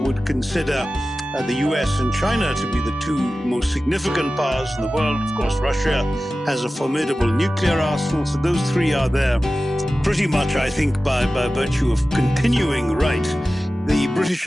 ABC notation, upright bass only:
X:1
M:4/4
L:1/8
Q:"Swing" 1/4=134
K:G
V:1 name="Upright bass" clef=bass
G,,,4 D,,4 | G,,,4 D,,4 | D,,4 A,,,4 | G,,,4 z4 |
G,,2 E,, z D,,2 C,,2 | B,,,2 G,,,2 E,,, z F,,,2 | G,,,2 A,,,2 B,,,2 C,,2 | D,,2 E,,2 F,,2 A,,2 |]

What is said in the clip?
would consider uh, the US and China to be the two most significant powers in the world. Of course, Russia has a formidable nuclear arsenal. So those three are there pretty much, I think, by, by virtue of continuing right. The British